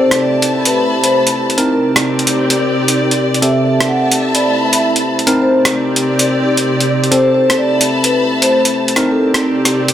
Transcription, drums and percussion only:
0.11 cross-stick, closed hi-hat
0.42 closed hi-hat
0.65 closed hi-hat
1.04 closed hi-hat
1.27 closed hi-hat
1.50 closed hi-hat
1.58 closed hi-hat
1.96 cross-stick, closed hi-hat
2.19 closed hi-hat
2.27 closed hi-hat
2.50 closed hi-hat
2.88 closed hi-hat
3.11 closed hi-hat
3.34 closed hi-hat
3.42 closed hi-hat
3.80 cross-stick, closed hi-hat
4.12 closed hi-hat
4.35 closed hi-hat
4.73 closed hi-hat
4.96 closed hi-hat
5.19 closed hi-hat
5.27 closed hi-hat
5.65 cross-stick, closed hi-hat
5.96 closed hi-hat
6.19 closed hi-hat
6.57 closed hi-hat
6.80 closed hi-hat
7.04 closed hi-hat
7.12 closed hi-hat
7.50 cross-stick, closed hi-hat
7.81 closed hi-hat
8.04 closed hi-hat
8.42 closed hi-hat
8.65 closed hi-hat
8.88 closed hi-hat
8.96 cross-stick, closed hi-hat
9.34 cross-stick, closed hi-hat
9.65 cross-stick, closed hi-hat
9.88 closed hi-hat

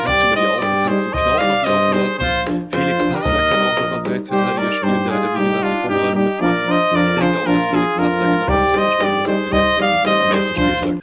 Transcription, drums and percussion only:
0.08 davul low
0.22 davul high
0.34 davul high
0.50 davul high
0.62 davul high
0.76 davul high
0.88 davul high
1.03 davul high
1.14 davul low
1.29 davul high
1.41 davul high
1.55 davul high
1.66 davul high
1.80 davul high
1.94 davul high
2.09 davul high
2.21 davul low
2.35 davul high
2.47 davul high
2.61 davul high
2.73 davul high
3.00 davul high
3.14 davul high
3.25 davul low
3.51 davul high
3.65 davul high
3.77 davul high
3.92 davul high
4.05 davul high
4.18 davul high
8.48 davul low
8.74 davul high
8.87 davul high
9.00 davul high
9.13 davul high
9.25 davul high
9.39 davul high
9.52 davul low
9.67 davul high
9.80 davul high
9.92 davul high
10.05 davul high
10.20 davul high
10.32 davul high
10.46 davul high
10.57 davul low
10.72 davul high
10.83 davul high
10.97 davul high

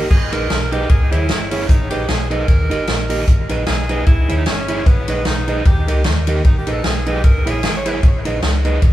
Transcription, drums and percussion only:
0.11 kick, crash
0.32 ride
0.50 snare, ride
0.72 ride
0.89 kick, ride
1.12 ride
1.29 snare, ride
1.51 open hi-hat, ride
1.69 kick, hi-hat pedal, ride
1.91 ride
2.08 snare, ride
2.31 ride
2.48 kick, ride
2.71 ride
2.87 snare, ride
3.10 open hi-hat, ride
3.28 kick, hi-hat pedal, ride
3.49 ride
3.67 snare, ride
3.89 ride
4.07 kick, ride
4.29 ride
4.46 snare, ride
4.68 ride
4.86 kick, ride
5.08 ride
5.25 snare, ride
5.48 ride
5.65 kick, ride
5.88 ride
6.04 snare, ride
6.27 ride
6.45 kick, ride
6.67 ride
6.84 snare, ride
7.06 ride
7.24 kick, ride
7.47 ride
7.63 snare, ride
7.86 ride
8.03 kick, ride
8.25 ride
8.42 snare, ride
8.65 ride
8.82 kick, ride

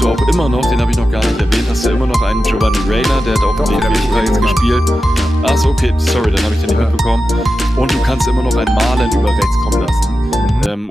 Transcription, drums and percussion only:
0.02 closed hi-hat
0.18 kick
0.32 closed hi-hat
0.63 closed hi-hat
0.79 kick
0.93 kick, closed hi-hat
1.23 snare, closed hi-hat
1.39 kick, cross-stick
1.53 snare, closed hi-hat
1.84 closed hi-hat
2.14 kick, closed hi-hat
2.45 closed hi-hat
2.61 kick
2.75 snare, closed hi-hat
3.05 kick, snare, closed hi-hat
3.35 kick, closed hi-hat
3.66 closed hi-hat
3.82 cross-stick
3.96 snare, closed hi-hat
4.26 closed hi-hat
4.57 kick, closed hi-hat
4.87 closed hi-hat
5.03 kick
5.17 snare, closed hi-hat
5.48 closed hi-hat
5.64 kick
5.78 kick, closed hi-hat
6.08 snare, closed hi-hat
6.24 kick, cross-stick
6.38 snare, closed hi-hat
6.69 closed hi-hat
6.99 kick, closed hi-hat
7.29 closed hi-hat
7.45 kick
7.60 snare, closed hi-hat
7.90 kick, snare, closed hi-hat
8.20 kick, closed hi-hat
8.51 closed hi-hat
8.67 cross-stick
8.81 snare, closed hi-hat
9.12 closed hi-hat
9.42 kick, closed hi-hat
9.72 closed hi-hat
9.88 kick
10.02 closed hi-hat
10.33 closed hi-hat
10.49 kick

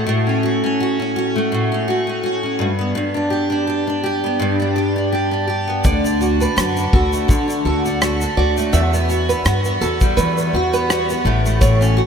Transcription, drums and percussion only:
5.85 kick, shaker
6.05 shaker
6.21 shaker
6.41 shaker
6.58 cross-stick, shaker
6.77 shaker
6.93 kick
7.13 shaker
7.29 kick, shaker
7.50 shaker
7.86 shaker
8.02 cross-stick, shaker
8.21 shaker
8.57 shaker
8.73 shaker
8.94 shaker
9.10 shaker
9.30 shaker
9.46 cross-stick, shaker
9.65 shaker
9.82 shaker
10.01 kick, shaker
10.18 shaker
10.38 shaker
10.74 shaker
10.90 cross-stick, shaker
11.10 shaker
11.46 shaker
11.62 kick, shaker
11.82 shaker

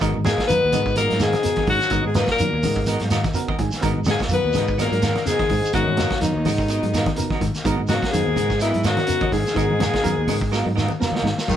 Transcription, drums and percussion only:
0.01 kick, closed hi-hat, shekere
0.14 high conga
0.25 snare, closed hi-hat, high conga, shekere
0.38 kick, snare, closed hi-hat, shekere
0.48 closed hi-hat, high conga, shekere
0.72 closed hi-hat, high conga, low conga, shekere
0.86 kick, shekere
0.95 closed hi-hat, high conga, shekere
1.10 snare, closed hi-hat
1.19 snare, closed hi-hat, shekere
1.32 snare, closed hi-hat, high conga, shekere
1.43 closed hi-hat, shekere
1.56 kick, snare, closed hi-hat, high conga
1.67 kick, open hi-hat, low conga, shekere
1.80 snare, closed hi-hat, shekere
1.90 kick, closed hi-hat, shekere
2.14 snare, closed hi-hat, high conga, shekere
2.26 kick, snare, closed hi-hat, shekere
2.38 closed hi-hat, shekere
2.63 open hi-hat, high conga, low conga, shekere
2.76 kick, shekere
2.86 closed hi-hat, high conga, shekere
2.99 snare, closed hi-hat
3.10 snare, closed hi-hat, shekere
3.24 kick, snare, closed hi-hat, high conga, shekere
3.34 closed hi-hat, shekere
3.48 kick, high conga
3.58 kick, closed hi-hat, low conga, shekere
3.71 snare, closed hi-hat, shekere
3.82 kick, closed hi-hat, shekere
4.05 snare, closed hi-hat, high conga, shekere
4.18 kick, snare, closed hi-hat, shekere
4.28 closed hi-hat, shekere
4.53 snare, closed hi-hat, high conga, low conga, shekere
4.67 kick, shekere
4.79 snare, closed hi-hat, high conga, low conga, shekere
4.92 closed hi-hat
5.02 snare, closed hi-hat, shekere
5.16 snare, closed hi-hat, high conga, shekere
5.26 snare, closed hi-hat, shekere
5.39 kick, snare, closed hi-hat, high conga
5.49 kick, open hi-hat, low conga, shekere
5.62 closed hi-hat, shekere
5.73 kick, closed hi-hat, shekere
5.88 high conga
5.97 snare, closed hi-hat, high conga, shekere
6.10 kick, snare, closed hi-hat, shekere
6.21 snare, closed hi-hat, shekere
6.45 open hi-hat, high conga, low conga, shekere
6.58 kick, shekere
6.68 closed hi-hat, shekere
6.83 closed hi-hat
6.94 snare, closed hi-hat, shekere
7.06 kick, snare, closed hi-hat, high conga, shekere
7.16 closed hi-hat, shekere
7.30 kick, snare, high conga
7.41 kick, closed hi-hat, low conga, shekere
7.54 snare, closed hi-hat, shekere
7.65 kick, closed hi-hat, shekere
7.88 snare, closed hi-hat, high conga, shekere
8.02 kick, snare, closed hi-hat, shekere
8.13 snare, closed hi-hat, shekere
8.36 closed hi-hat, high conga, low conga, shekere
8.50 kick, snare, shekere
8.60 snare, closed hi-hat, shekere
8.74 closed hi-hat
8.84 snare, closed hi-hat, shekere
8.97 snare, closed hi-hat, high conga, shekere
9.07 closed hi-hat, shekere
9.20 kick, closed hi-hat, high conga
9.32 kick, snare, open hi-hat, low conga, shekere
9.46 snare, closed hi-hat, shekere
9.56 kick, closed hi-hat, shekere
9.70 high conga
9.80 snare, closed hi-hat, high conga, shekere
9.94 kick, snare, closed hi-hat, shekere
10.03 closed hi-hat, high conga, shekere
10.28 open hi-hat, high conga, low conga, shekere
10.41 kick, shekere
10.53 snare, shekere
10.77 snare, shekere
10.88 high conga, shekere
11.02 snare, shekere
11.12 snare, high conga
11.22 snare, low conga
11.26 shekere
11.38 snare, shekere
11.48 kick, crash, shekere

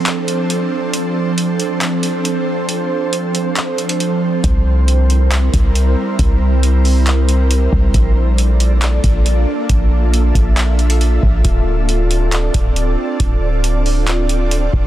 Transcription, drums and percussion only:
0.06 clap, closed hi-hat
0.28 closed hi-hat
0.50 closed hi-hat
0.94 closed hi-hat
1.38 closed hi-hat
1.60 closed hi-hat
1.81 clap, closed hi-hat
2.03 closed hi-hat
2.25 closed hi-hat
2.69 closed hi-hat
3.13 closed hi-hat
3.35 closed hi-hat
3.56 clap, closed hi-hat
3.78 closed hi-hat
3.89 closed hi-hat
4.00 closed hi-hat
4.44 kick, closed hi-hat
4.88 closed hi-hat
5.10 closed hi-hat
5.31 clap, closed hi-hat
5.54 kick, closed hi-hat
5.75 closed hi-hat
6.19 kick, closed hi-hat
6.63 closed hi-hat
6.85 open hi-hat
7.07 clap, closed hi-hat
7.29 closed hi-hat
7.51 closed hi-hat
7.73 kick
7.94 kick, closed hi-hat
8.38 closed hi-hat
8.60 closed hi-hat
8.82 clap, closed hi-hat
9.04 kick, closed hi-hat
9.26 closed hi-hat
9.69 kick, closed hi-hat
10.14 closed hi-hat
10.35 kick, closed hi-hat
10.57 clap, closed hi-hat
10.79 closed hi-hat
10.90 closed hi-hat
11.01 closed hi-hat
11.23 kick
11.45 kick, closed hi-hat
11.89 closed hi-hat
12.11 closed hi-hat
12.32 clap, closed hi-hat
12.54 kick, closed hi-hat
12.76 closed hi-hat
13.20 kick, closed hi-hat
13.64 closed hi-hat
13.86 open hi-hat
14.07 clap, closed hi-hat
14.29 closed hi-hat
14.51 closed hi-hat
14.73 kick

